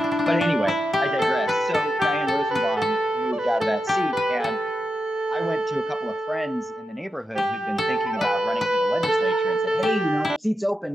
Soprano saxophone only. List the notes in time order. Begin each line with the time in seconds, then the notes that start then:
0.00 E4
0.40 D4
0.66 E4
0.93 G4
1.19 A4
1.47 B4
1.73 A4
1.99 G4
2.27 A4
2.51 B4
2.77 A4
3.33 D5
3.39 B4
3.60 A4
3.87 G4
4.13 B4
4.40 A4
7.35 G4
7.79 A4
8.06 A5 B5
8.12 G5
8.16 D5 E5
8.25 B4
8.66 B4
9.08 A4
9.67 A4
9.88 G4
10.30 E4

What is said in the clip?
But anyway, I digress. So Diane Rosenbaum moved out of that seat and I went to a couple of friends in the neighborhood who'd been thinking about running for the legislature and said, "Hey, you know, seats open.